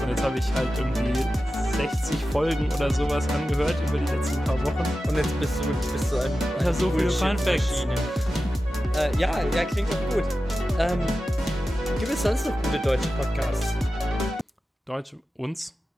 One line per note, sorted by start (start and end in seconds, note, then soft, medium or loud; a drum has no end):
0.00 0.16 A1 loud
0.00 0.15 G3 medium
0.00 0.15 A3 medium
0.00 0.15 C#4 medium
0.00 0.15 E4 medium
0.00 0.15 A4 medium
0.17 0.25 A1 medium
0.17 0.27 G3 medium
0.17 0.27 A3 medium
0.17 0.27 C#4 medium
0.17 0.27 E4 medium
0.17 0.27 B4 medium
0.17 0.47 G5 loud
0.17 closed hi-hat medium
0.37 0.44 A3 medium
0.37 kick loud
0.37 closed hi-hat soft
0.42 closed hi-hat medium
0.47 1.32 A1 loud
0.47 1.32 G3 loud
0.47 1.32 A3 medium
0.47 1.32 C#4 medium
0.47 1.32 E4 medium
0.47 0.53 G4 medium
0.47 1.32 B4 loud
0.56 0.63 G4 medium
0.56 0.86 E5 loud
0.56 snare loud
0.56 closed hi-hat medium
0.76 closed hi-hat medium
0.95 1.02 A3 medium
0.95 1.10 D5 medium
0.95 closed hi-hat medium
1.06 1.12 G4 medium
1.15 1.22 G4 medium
1.15 1.36 G5 medium
1.15 closed hi-hat medium
1.15 open hi-hat medium
1.21 closed hi-hat medium
1.34 1.71 A1 medium
1.34 1.71 G3 medium
1.34 1.71 A3 medium
1.34 1.71 C#4 medium
1.34 1.71 E4 medium
1.34 1.71 A4 medium
1.34 1.66 F#5 loud
1.34 kick loud
1.34 closed hi-hat medium
1.54 1.60 A3 medium
1.54 closed hi-hat medium
1.64 1.70 G4 medium
1.64 1.79 G5 medium
1.73 1.80 A1 loud
1.73 1.83 G3 medium
1.73 1.82 A3 medium
1.73 1.82 C#4 medium
1.73 1.82 E4 medium
1.73 1.80 G4 medium
1.73 1.83 B4 medium
1.73 closed hi-hat medium
1.84 2.05 F#5 loud
1.93 kick loud
1.93 closed hi-hat soft
1.98 closed hi-hat medium
2.03 2.88 A1 loud
2.03 2.88 G3 loud
2.03 2.88 A3 medium
2.03 2.88 C#4 medium
2.03 2.88 E4 medium
2.03 2.88 B4 loud
2.12 2.19 A3 medium
2.12 snare loud
2.12 closed hi-hat medium
2.22 2.28 G4 medium
2.31 2.38 G4 medium
2.31 kick medium
2.31 closed hi-hat medium
2.42 2.83 F#5 loud
2.51 closed hi-hat medium
2.61 kick medium
2.71 2.77 A3 medium
2.71 closed hi-hat medium
2.71 open hi-hat medium
2.77 2.87 G4 medium
2.77 closed hi-hat medium
2.90 3.27 D2 medium
2.90 3.27 F#3 medium
2.90 3.27 A3 medium
2.90 3.27 C#4 medium
2.90 3.27 D4 medium
2.90 2.97 F#4 medium
2.90 3.27 A4 medium
2.90 3.20 F#5 loud
2.90 kick loud
2.90 closed hi-hat medium
3.10 closed hi-hat medium
3.29 3.36 D2 loud
3.29 3.38 F#3 medium
3.29 3.36 A3 medium
3.29 3.38 A3 medium
3.29 3.38 C#4 medium
3.29 3.38 D4 medium
3.29 3.38 B4 medium
3.29 3.70 F#5 loud
3.29 closed hi-hat medium
3.39 3.45 F#4 medium
3.49 3.55 F#4 medium
3.49 kick loud
3.49 closed hi-hat soft
3.54 closed hi-hat medium
3.59 4.44 D2 loud
3.59 4.44 F#3 loud
3.59 4.44 A3 medium
3.59 4.44 C#4 medium
3.59 4.44 D4 medium
3.59 4.44 B4 loud
3.68 3.98 D5 loud
3.68 snare loud
3.68 closed hi-hat medium
3.88 3.94 A3 medium
3.88 closed hi-hat medium
3.98 4.04 F#4 medium
4.07 4.14 F#4 medium
4.07 4.28 C#5 medium
4.07 closed hi-hat medium
4.26 4.41 F#5 medium
4.26 closed hi-hat medium
4.26 open hi-hat medium
4.33 closed hi-hat medium
4.46 4.83 D2 loud
4.46 4.83 F#3 medium
4.46 4.83 A3 medium
4.46 4.53 A3 medium
4.46 4.83 C#4 medium
4.46 4.83 D4 medium
4.46 4.83 A4 medium
4.46 4.68 E5 medium
4.46 kick loud
4.46 closed hi-hat medium
4.56 4.62 F#4 medium
4.65 4.72 F#4 medium
4.65 closed hi-hat medium
4.76 4.90 F#5 medium
4.85 4.92 D2 loud
4.85 4.94 F#3 medium
4.85 4.94 A3 medium
4.85 4.94 C#4 medium
4.85 4.94 D4 medium
4.85 4.94 B4 medium
4.85 closed hi-hat medium
4.95 5.17 E5 loud
5.04 5.11 A3 medium
5.04 kick loud
5.04 closed hi-hat soft
5.10 closed hi-hat medium
5.15 5.41 D2 loud
5.15 5.42 F#3 loud
5.15 5.42 A3 medium
5.15 5.42 C#4 medium
5.15 5.42 D4 medium
5.15 5.21 F#4 medium
5.15 5.42 B4 loud
5.24 5.31 F#4 medium
5.24 snare loud
5.24 closed hi-hat medium
5.24 swell medium
5.43 5.71 D2 loud
5.43 5.71 F#3 loud
5.43 5.71 A3 medium
5.43 5.71 C#4 medium
5.43 5.71 D4 medium
5.43 5.71 B4 loud
5.43 kick medium
5.43 closed hi-hat medium
5.53 6.03 B4 loud
5.63 5.70 A3 medium
5.63 closed hi-hat medium
5.73 6.03 D2 loud
5.73 6.00 F#3 loud
5.73 6.00 A3 medium
5.73 6.00 C#4 medium
5.73 6.00 D4 medium
5.73 5.79 F#4 medium
5.73 6.00 B4 loud
5.73 kick medium
5.82 5.89 F#4 medium
5.82 closed hi-hat medium
5.82 open hi-hat medium
5.89 closed hi-hat medium
6.02 6.39 B1 loud
6.02 6.38 F#3 medium
6.02 6.38 A3 medium
6.02 6.38 D4 medium
6.02 6.09 F#4 medium
6.02 6.38 A4 medium
6.02 6.32 D5 loud
6.02 kick loud
6.02 closed hi-hat medium
6.02 crash medium
6.21 closed hi-hat medium
6.41 6.48 B1 loud
6.41 6.50 F#3 medium
6.41 6.50 A3 medium
6.41 6.47 A3 medium
6.41 6.50 B3 medium
6.41 6.50 D4 medium
6.41 6.50 B4 medium
6.41 6.71 D5 loud
6.41 closed hi-hat medium
6.51 6.57 F#4 medium
6.60 6.67 F#4 medium
6.60 kick loud
6.60 closed hi-hat medium
6.65 closed hi-hat medium
6.70 7.56 B1 loud
6.70 7.55 F#3 loud
6.70 7.55 A3 medium
6.70 7.55 B3 medium
6.70 7.55 D4 medium
6.70 7.55 B4 loud
6.80 7.20 B4 loud
6.80 snare loud
6.80 closed hi-hat medium
6.99 7.06 A3 medium
6.99 closed hi-hat medium
7.09 7.15 F#4 medium
7.18 7.25 F#4 medium
7.18 7.34 A4 medium
7.18 closed hi-hat medium
7.38 7.53 D5 medium
7.38 closed hi-hat medium
7.38 open hi-hat medium
7.45 closed hi-hat medium
7.57 7.95 B1 loud
7.57 7.94 F#3 medium
7.57 7.94 A3 medium
7.57 7.64 A3 medium
7.57 7.94 B3 medium
7.57 7.94 D4 medium
7.57 7.94 A4 medium
7.57 7.80 C#5 loud
7.57 kick loud
7.57 closed hi-hat medium
7.68 7.74 F#4 medium
7.77 7.84 F#4 medium
7.77 closed hi-hat medium
7.87 8.02 D5 medium
7.97 8.04 B1 loud
7.97 8.06 F#3 medium
7.97 8.06 A3 medium
7.97 8.06 B3 medium
7.97 8.06 D4 medium
7.97 8.06 B4 medium
7.97 closed hi-hat medium
8.06 8.29 C#5 loud
8.16 8.23 A3 medium
8.16 kick loud
8.16 closed hi-hat medium
8.21 closed hi-hat medium
8.26 9.12 B1 loud
8.26 9.11 F#3 loud
8.26 9.11 A3 medium
8.26 9.11 B3 medium
8.26 9.11 D4 medium
8.26 8.32 F#4 medium
8.26 9.11 B4 loud
8.35 8.42 F#4 medium
8.35 snare loud
8.35 closed hi-hat medium
8.55 kick medium
8.55 closed hi-hat medium
8.65 9.06 C#5 loud
8.74 8.81 A3 medium
8.74 closed hi-hat medium
8.85 8.91 F#4 medium
8.85 kick medium
8.94 9.01 F#4 medium
8.94 closed hi-hat medium
8.94 open hi-hat medium
9.00 closed hi-hat medium
9.13 9.50 F#1 loud
9.13 9.50 F#3 medium
9.13 9.50 A3 medium
9.13 9.50 C#4 medium
9.13 9.50 E4 medium
9.13 9.50 A4 medium
9.13 9.43 E5 loud
9.13 kick loud
9.13 closed hi-hat medium
9.33 9.40 A3 medium
9.33 closed hi-hat medium
9.43 9.49 F#4 medium
9.52 9.60 F#1 loud
9.52 9.61 F#3 medium
9.52 9.61 A3 medium
9.52 9.62 C#4 medium
9.52 9.61 E4 medium
9.52 9.59 F#4 medium
9.52 9.61 B4 medium
9.52 9.82 E5 loud
9.52 closed hi-hat medium
9.72 kick loud
9.72 closed hi-hat medium
9.77 closed hi-hat medium
9.82 10.67 F#1 loud
9.82 10.67 F#3 loud
9.82 10.67 A3 medium
9.82 10.67 C#4 medium
9.82 10.67 E4 medium
9.82 10.67 B4 loud
9.91 9.98 A3 medium
9.91 10.32 C#5 loud
9.91 snare loud
9.91 closed hi-hat medium
10.02 10.08 F#4 medium
10.11 10.18 F#4 medium
10.11 closed hi-hat medium
10.30 10.45 B4 medium
10.30 closed hi-hat medium
10.50 10.57 A3 medium
10.50 10.71 E5 medium
10.50 closed hi-hat medium
10.50 open hi-hat medium
10.56 10.66 F#4 medium
10.56 closed hi-hat medium
10.69 11.06 F#1 loud
10.69 11.06 F#3 medium
10.69 11.06 A3 medium
10.69 11.06 C#4 medium
10.69 11.06 E4 medium
10.69 10.76 F#4 medium
10.69 11.06 A4 medium
10.69 10.92 C#5 loud
10.69 kick loud
10.69 closed hi-hat medium
10.89 closed hi-hat medium
10.99 11.14 E5 medium
11.08 11.15 F#1 loud
11.08 11.17 F#3 medium
11.08 11.17 A3 medium
11.08 11.15 A3 medium
11.08 11.17 C#4 medium
11.08 11.17 E4 medium
11.08 11.17 B4 medium
11.08 closed hi-hat medium
11.19 11.25 F#4 medium
11.19 11.41 C#5 loud
11.28 11.35 F#4 medium
11.28 kick loud
11.28 closed hi-hat soft
11.33 closed hi-hat medium
11.38 11.65 F#1 loud
11.38 11.65 F#3 loud
11.38 11.65 A3 medium
11.38 11.65 C#4 medium
11.38 11.65 E4 medium
11.38 11.65 B4 loud
11.47 snare loud
11.47 closed hi-hat medium
11.67 11.94 F#1 loud
11.67 11.94 F#3 loud
11.67 11.94 A3 medium
11.67 11.94 C#4 medium
11.67 11.94 E4 medium
11.67 11.73 E4 loud
11.67 11.94 B4 loud
11.67 kick medium
11.67 closed hi-hat medium
11.77 12.18 B4 loud
11.86 11.96 F#4 loud
11.86 closed hi-hat medium
11.96 12.23 A1 medium
11.96 12.23 G3 loud
11.96 12.23 A3 medium
11.96 12.23 C#4 medium
11.96 12.23 E4 medium
11.96 12.23 B4 loud
11.96 kick medium
12.06 12.12 A3 medium
12.06 closed hi-hat medium
12.06 open hi-hat medium
12.12 12.24 C#5 medium
12.12 closed hi-hat medium
12.25 12.62 A1 medium
12.25 12.62 G3 medium
12.25 12.62 A3 medium
12.25 12.62 C#4 medium
12.25 12.62 E4 medium
12.25 12.62 A4 medium
12.25 12.35 C#5 loud
12.25 12.55 G5 loud
12.25 kick loud
12.25 closed hi-hat medium
12.35 12.41 G4 medium
12.45 12.51 G4 medium
12.45 closed hi-hat medium
12.64 12.71 A1 loud
12.64 12.73 G3 medium
12.64 12.73 A3 medium
12.64 12.73 C#4 medium
12.64 12.73 E4 medium
12.64 12.73 B4 medium
12.64 12.94 G5 loud
12.64 closed hi-hat medium
12.84 12.93 C#5 loud
12.84 kick loud
12.84 closed hi-hat soft
12.89 closed hi-hat medium
12.94 13.79 A1 loud
12.94 13.79 G3 loud
12.94 13.79 A3 medium
12.94 13.79 C#4 medium
12.94 13.79 E4 medium
12.94 13.00 G4 medium
12.94 13.79 B4 loud
13.03 13.10 G4 medium
13.03 13.44 E5 loud
13.03 snare loud
13.03 closed hi-hat medium
13.22 closed hi-hat medium
13.42 13.52 C#5 loud
13.42 13.57 D5 medium
13.42 closed hi-hat medium
13.52 13.58 G4 medium
13.61 13.68 G4 medium
13.61 13.77 G5 medium
13.61 closed hi-hat medium
13.61 open hi-hat medium
13.68 closed hi-hat medium
13.81 14.18 A1 loud
13.81 14.18 G3 medium
13.81 14.18 A3 medium
13.81 14.18 C#4 medium
13.81 14.18 E4 medium
13.81 14.18 A4 medium
13.81 14.12 F#5 loud
13.81 kick loud
13.81 closed hi-hat medium
14.00 14.10 C#5 loud
14.00 closed hi-hat medium
14.11 14.17 G4 medium
14.11 14.32 G5 medium
14.20 14.27 A1 loud
14.20 14.29 G3 medium
14.20 14.29 A3 medium
14.20 14.29 C#4 medium
14.20 14.29 E4 medium
14.20 14.27 G4 medium
14.20 14.29 B4 medium
14.20 closed hi-hat medium
14.30 14.41 F#5 loud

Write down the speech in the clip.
Und jetzt habe ich halt irgendwie 60 Folgen oder sowas angehört über die letzten paar Wochen. Und jetzt bist du, bist du ein, Ich hab so viele Fun Facts. Äh, ja, ja, klingt doch gut. Ähm, gibt es sonst noch gute deutsche Podcasts? Deutsch, uns.